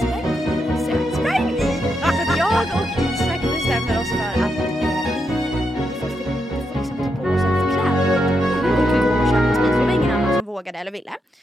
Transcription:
Already playing: A#3 D#4 F5
0.01 B1 B2 F#3 D#4
0.23 D#2 F#3 B3 D#4 F#4 B4 D#5
0.46 D#2 F#3 D#4 F#4 B4
0.59 B4
0.68 D#2 F#3 D#4 F#4 B4
0.91 D#2 F#3 D#4 F#4 B4
1.13 D#2 F#3 D#4 F#4 B4
1.37 D#2 F#3 D#4 F#4 B4
1.60 F1 F2 G#3 B3 C#4 F4 B4 C#5
1.82 F1 F2 G#3 C#4 F4 B4
2.04 F1 F2 G#3 C#4 F4 B4 A#5
2.27 F1 F2 G#3 C#4 F4 B4
2.51 F1 F2 G#3 C#4 F4 B4 G#5
2.74 F1 F2 G#3 C#4 F4 B4
2.96 E1 E2 F#3 A#3 C#4 F#4 A#4 F#5
3.19 E1 E2 F#3 C#4 F#4 A#4
3.42 E1 E2 F#3 C#4 F#4 A#4 C#6
3.65 E1 E2 F#3 C#4 F#4 A#4
3.88 E1 E2 F#3 C#4 F#4 A#4 A#5
4.11 E1 E2 F#3 C#4 F#4 A#4
4.34 D#2 F#3 B3 D#4 F#4 B4 D#5
4.58 D#2 F#3 D#4 F#4 B4
4.81 D#2 F#3 D#4 F#4 B4 A#5
5.04 D#2 F#3 D#4 F#4 B4 G#5
5.28 B1 B2 F#3 B3 D#4 F#4 B4 F#5
5.52 B1 B2 F#3 D#4 F#4 B4
5.76 C#2 C#3 F#3 A#3 C#4 F#4 A#4 C#5
6.00 C#2 C#3 F#3 C#4 F#4 A#4
6.25 C#2 C#3 F#3 A#3 C#4 F#4 A#4
6.49 C#2 C#3 F#3 B3 C#4 F#4 A#4
6.74 C#2 C#3 G#3 C#4 F4 G#4
6.83 C#3
6.90 C#3
6.99 C#2 C#3 G#3 A#3 C#4 F4 G#4
7.06 C#3
7.14 C#3
7.22 F#1 F#2 C#3 F#3 A#3 C#4 F#4 A#4
7.35 A#3 F#4
7.46 F#3 C#4
7.58 A#3 F#4
7.70 F#1 F#2 F#3 C#4
7.81 A#3 F#4
7.93 F#3 C#4 C#5
8.05 A#3 F#4
8.16 F#1 F#2 F#3 C#4 A#4
8.28 A#3 F#4
8.39 F#3 C#4 C#5
8.51 A#3 F#4
8.62 B1 B2 D#3 G#3 B3 D#4 G#4 B4
8.74 G#3 B3
8.85 B3 D#4
8.97 G#3 B3
9.09 B1 B2 B3 D#4 G#4
9.20 G#3 B3
9.32 B3 D#4 A#4
9.43 G#3 B3
9.54 B1 B2 B3 D#4 F#4 B4
9.66 G#3 B3
9.78 B3 D#4
9.90 G#3 B3
10.02 C#2 C#3 F3 F4
10.13 G#3 G#4
10.25 F3 F4 C#5
10.36 G#3 G#4

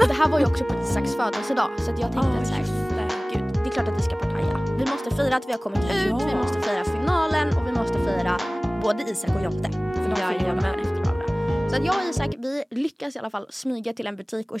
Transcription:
Already playing: G#3 C4 C#4 F4 G#4 A#4 G#5 C6
0.02 kick, closed hi-hat
0.25 F2, closed hi-hat
0.46 A#4, kick, closed hi-hat
0.69 A#1, closed hi-hat
0.88 C#2 G#3 C4 C#4 F4, kick
1.13 closed hi-hat
1.34 G#4, clap, closed hi-hat
1.57 closed hi-hat
1.78 D#2, closed hi-hat
2.01 A#1, closed hi-hat
2.21 G#1 A#3 C4 D#4 F#4 F#5, kick, closed hi-hat
2.45 closed hi-hat
2.66 F#4, closed hi-hat
2.90 D#2, closed hi-hat
3.10 clap, closed hi-hat
3.34 C2, closed hi-hat
3.54 G#4, kick, closed hi-hat
3.78 F2, closed hi-hat
3.99 A#4, kick, closed hi-hat
4.22 G#1, closed hi-hat
4.42 A#3 C4 D#4 G#4, kick
4.67 closed hi-hat
4.87 clap, closed hi-hat
5.11 G#1, closed hi-hat
5.31 G#5, closed hi-hat
5.55 closed hi-hat
5.74 A#1 G#3 C4 C#4 F4 G#4, kick, closed hi-hat
5.99 closed hi-hat
6.19 G#4, closed hi-hat
6.43 F2, closed hi-hat
6.63 clap, closed hi-hat
6.87 D#2, closed hi-hat
7.07 kick, closed hi-hat
7.31 F2, closed hi-hat
7.51 A#4, kick, closed hi-hat
7.75 A#1, closed hi-hat
7.95 G#3 C4 C#4 F4, kick
8.19 closed hi-hat
8.40 F4, clap, closed hi-hat
8.63 A#1, closed hi-hat
8.84 closed hi-hat
9.07 closed hi-hat
9.26 G#1 A#3 C4 D#4 F#4 F#5, kick, closed hi-hat
9.51 closed hi-hat
9.72 F#4, closed hi-hat
9.96 D#2, closed hi-hat
10.16 clap, closed hi-hat
10.40 C2, closed hi-hat
10.60 G#4, kick, closed hi-hat
10.84 F2, closed hi-hat
11.04 A#4, kick, closed hi-hat
11.28 G#1, closed hi-hat
11.48 A#3 C4 D#4 G#4, kick
11.72 closed hi-hat
11.93 clap, closed hi-hat
12.16 G#1, closed hi-hat

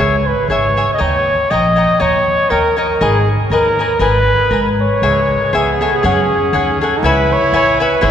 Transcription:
Already playing: C#5
0.00 C#2 G#4 C#5 E5 G#5
0.27 B4
0.48 G#1 G#4 C#5 E5 G#5
0.77 G#4 C#5 E5 G#5
0.93 D#5
0.98 D#2 C#5 D#5 G5 A#5
1.50 A#1 C#5 D#5 G5 A#5
1.76 C#5 D#5 G5 A#5
2.00 D#2 C#5 D#5 G5 A#5
2.50 D#2 A#4 C#5 D#5 G5 A#5
2.77 A#4 C#5 D#5 G5 A#5
3.01 G#1 G#4 A#4 B4 D#5 G#5
3.50 D#2 A#4 B4 D#5 G#5
3.79 A#4 B4 D#5 G#5
3.99 G#1 A#4 B4 D#5 G#5
4.51 G#2 A#4 B4 D#5 G#5
4.82 C#5
5.01 C#2 G#3 G#4 C#5 E5 G#5
5.53 C#2 B3 G#4 C#5 E5 G#5
5.81 G#4 A4 C#5 E5 G#5
5.94 G#4
6.03 F#2 C#4 G#4 C#5 F#5 G#5
6.53 D#2 G#4 C#5 F#5 G#5
6.81 G#4 A4 C#5 F#5 G#5
6.97 D#4
7.03 C#2 E4 B4 C#5 E5 G#5 B5
7.33 C#5
7.52 A1 C#5 E5 G#5 B5
7.80 B4 C#5 E5 G#5 B5
8.01 G#1 E4 G#4 C#5 E5

